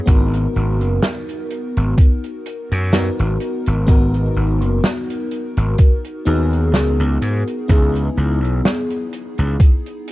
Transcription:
0.06 G#1 B3 D#4 F#4 A#4, kick, closed hi-hat
0.34 closed hi-hat
0.56 G#1
0.81 F#1, closed hi-hat
1.02 snare, closed hi-hat
1.29 closed hi-hat
1.50 closed hi-hat
1.77 G#1, closed hi-hat
1.98 kick, closed hi-hat
2.24 closed hi-hat
2.46 closed hi-hat
2.71 F#2, closed hi-hat
2.92 B3 D#4 F#4 A#4, snare, closed hi-hat
3.19 G#1, closed hi-hat
3.40 closed hi-hat
3.66 G#1, closed hi-hat
3.87 B3 D#4 F#4 A#4, kick, closed hi-hat
4.14 closed hi-hat
4.36 G#1
4.62 F#1, closed hi-hat
4.84 snare, closed hi-hat
5.10 closed hi-hat
5.31 closed hi-hat
5.57 G#1, closed hi-hat
5.78 kick, closed hi-hat
6.04 closed hi-hat
6.25 D#2 B3 D#4 F#4 G#4, closed hi-hat
6.53 closed hi-hat
6.73 C#2, snare, closed hi-hat
7.00 C#2, closed hi-hat
7.22 G#2, closed hi-hat
7.47 closed hi-hat
7.68 C#2 B3 D#4 E4 G#4, kick, closed hi-hat
7.96 closed hi-hat
8.17 C#2
8.43 B1, closed hi-hat
8.65 snare, closed hi-hat
8.90 closed hi-hat
9.13 closed hi-hat
9.38 C#2, closed hi-hat
9.60 kick, closed hi-hat
9.86 closed hi-hat
10.08 closed hi-hat

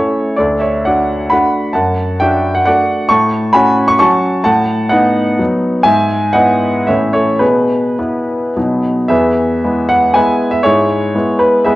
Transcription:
Already playing: A3 C#4 E4 A4 C#5
0.37 D2 A4 D5
0.60 C#5 E5
0.85 D4 F#4 D5 F#5
1.30 A3 D4 F#4 F#5 B5
1.73 F#2 F#5 A5
2.20 D4 F#4 E5 G5
2.55 F#5
2.66 A3 D4 F#4 D5 F#5
3.09 A2 A5 C#6
3.53 C#4 F#4 G#5 B5
3.88 C#6
3.99 F#3 C#4 F#4 A5 C#6
4.44 A2 F#5 A5
4.89 B3 D#4 D#5 F#5
5.39 F#3 B3 D#4
5.83 G#2 E5 G#5
6.33 B3 E4 D#5 F#5
6.87 A2 E3 C#4 E4 C#5 E5
7.13 A4 C#5
7.39 B2 G#4 B4
7.99 B3 E4
8.56 B2 F#3 B3 D#4
9.08 E2 G#4 B4 E5
9.64 G#3 B3 E4
9.89 F#5
10.14 G#3 B3 E4 B4 E5 G#5
10.51 E5
10.63 G#2 E4 G#4 C#5
11.15 G#3 B3 E4
11.39 B4
11.65 G#3 B3 E4 G#4 B4 E5

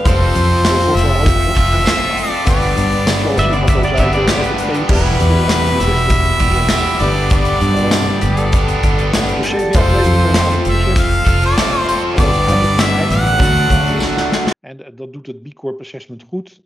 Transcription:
0.05 F1 F3 C4 F4 A4 C5, kick, closed hi-hat
0.35 F2 F3 C4 F4 A4, closed hi-hat
0.50 C4 F4 A4
0.64 F3 C4 F4 A4, snare, closed hi-hat, tambourine
0.79 C4 F4 A4, closed hi-hat
0.94 F1 F3 C4 F4 A4 E5, snare, closed hi-hat
1.08 C4 F4 A4
1.26 kick, closed hi-hat
1.42 closed hi-hat
1.54 F1 F3 C4 F4 A4, kick, closed hi-hat
1.69 C4 F4 A4, closed hi-hat
1.83 F3 C4 F4 A4, tambourine
1.87 snare, closed hi-hat
2.14 F3 C4 F4 A4, closed hi-hat
2.18 D5
2.29 C4 F4 A4
2.44 G1 G2 D3 G3 B3 D4 G4 B4, kick, closed hi-hat
2.49 G4 D5
2.62 closed hi-hat
2.76 G2 G3 B3 D4 B4, closed hi-hat
2.92 G3 B3 D4 B4, closed hi-hat
3.07 G2 D3 G3 B3 D4 B4, snare, closed hi-hat, tambourine
3.23 G3 B3 D4 B4
3.37 G1 G3 B3 D4 B4 E5, closed hi-hat
3.52 G3 B3 D4 B4 D5, closed hi-hat
3.68 E5, kick, closed hi-hat
3.83 D5, closed hi-hat
3.96 G1 G2 D3 G3 B3 D4 G4 E5, kick, closed hi-hat
4.01 B4
4.13 G3 B3 D4 B4 D5, closed hi-hat
4.28 G2 D3 G3 B3 D4 G4 B4, snare, closed hi-hat, tambourine
4.44 closed hi-hat
4.58 G3 B3 D4 B4, closed hi-hat
4.74 G3 B3 D4 B4, closed hi-hat
4.88 E1 E2 B2 E3 G3 B3 E4 G4 B4, kick, crash
4.94 B4
5.18 E2 G3 B3 E4 G4, closed hi-hat
5.34 B3 E4 G4
5.48 E3 G3 B3 E4 G4, snare, closed hi-hat, tambourine
5.63 B3 E4 G4, closed hi-hat
5.79 E1 G3 B3 E4 G4 E5, snare, closed hi-hat
5.95 B3 E4 G4
6.10 kick, closed hi-hat
6.25 closed hi-hat
6.39 E1 E2 B2 E3 G3 B3 E4 G4, kick, closed hi-hat
6.55 E4 G4, closed hi-hat
6.59 B3
6.69 E2 B2 E3 G3 B3 E4, snare, closed hi-hat, tambourine
6.73 G4
7.00 G1 G2 D3 G3 B3 D4 G4 B4 D5, closed hi-hat
7.16 G3 B3 D4 G4
7.30 G2 D3 G3 B3 D4 D5, kick, closed hi-hat
7.34 G4
7.45 closed hi-hat
7.61 G2 G3 B3 D4 G4, closed hi-hat
7.77 G3 B3 D4 G4, closed hi-hat
7.91 G2 D3 G3 B3 D4 G4, snare, closed hi-hat, tambourine
8.07 G3 B3 D4 G4
8.21 G1 G3 B3 D4 G4, closed hi-hat
8.37 G3 B3 D4 G4 A4, closed hi-hat
8.52 G2 D3 G3 B3 D4 G4, kick, closed hi-hat
8.68 closed hi-hat
8.83 G1 G2 D3 G3 B3 D4 G4, kick, closed hi-hat
8.98 G3 B3 D4 G4, closed hi-hat
9.14 G2 D3 G3 B3 D4 G4, snare, closed hi-hat, tambourine
9.29 closed hi-hat
9.43 G3 B3 D4 G4 A4, closed hi-hat
9.59 G3 B3 D4 G4, closed hi-hat
9.73 F1 F3 C4 F4 A4 C5, kick, closed hi-hat
9.77 A4
10.04 F2 F3 C4 F4 A4, closed hi-hat
10.21 C4 F4 A4
10.34 F3 C4 F4 A4, snare, closed hi-hat, tambourine
10.51 C4 F4 A4, closed hi-hat
10.65 F1 F3 C4 F4, closed hi-hat
10.69 A4 E5
10.80 C4 F4 A4
10.96 kick, closed hi-hat
11.01 F5
11.11 closed hi-hat
11.25 F1 F3 C4 F4 A4, kick, closed hi-hat
11.29 A4
11.41 C4 F4 A4, closed hi-hat
11.45 D5
11.57 F3 C4 F4 A4, snare, closed hi-hat, tambourine
11.88 F3 C4 F4 A4 C5, closed hi-hat
12.16 G1 G2 D3 G3 B3 D4 G4 B4 D5, kick, closed hi-hat
12.33 closed hi-hat
12.47 G2 G3 B3 D4 B4, closed hi-hat
12.62 G3 B3 D4 B4, closed hi-hat
12.77 G2 D3 G3 B3 D4 B4, snare, closed hi-hat, tambourine
12.81 E5
12.92 G3 B3 D4 B4
13.08 A1 G3 B3 D4 B4 F#5, snare, closed hi-hat
13.23 G3 B3 D4 B4, closed hi-hat
13.37 D2 D3 F#3 A3 D4 F#4 A4 D5, kick
13.41 closed hi-hat
13.57 closed hi-hat
13.69 D2 A3 D4 F#4 A4, kick, closed hi-hat
13.83 D4 F#4 A4, closed hi-hat
13.99 D3 A3 D4 F#4 A4, snare, tambourine
14.17 snare
14.29 A3 D4 F#4 A4, snare
14.45 D4 F#4 A4, snare

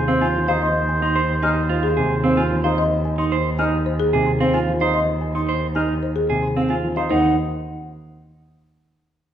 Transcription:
Already playing: D#2 C5 C6
0.08 C4 F5
0.21 F4 G#5
0.35 F3
0.48 D#4 C5 F5
0.62 D#5 C6
0.89 G#5
1.02 D#4 C6
1.15 C5 C6
1.43 D#4 G#5 F6
1.69 F4 C5
1.83 G#4 F5
1.97 C3 G#4
2.10 C6
2.24 C4 F5
2.37 F4 G#5
2.51 F3
2.64 D#4 C5 F5
2.78 D#5 C6
3.05 G#5
3.18 D#4 C6
3.32 C5 C6
3.59 D#4 G#5 F6
3.86 C5
4.00 G#4
4.13 C3 G#4
4.26 C6
4.40 C4 F5
4.54 F4 G#5
4.68 F3
4.80 D#4 C5 F5
4.94 D#5 C6
5.21 G#5
5.35 D#4 C6
5.49 C5 C6
5.75 D#4 G#5 F6
6.03 C5
6.16 G#4
6.30 C3 G#4
6.42 C6
6.56 C4 F5
6.69 F4 G#5
6.84 F3
6.96 D#4 C5 F5
7.10 D#2 D#3 D#4 C5 F#5

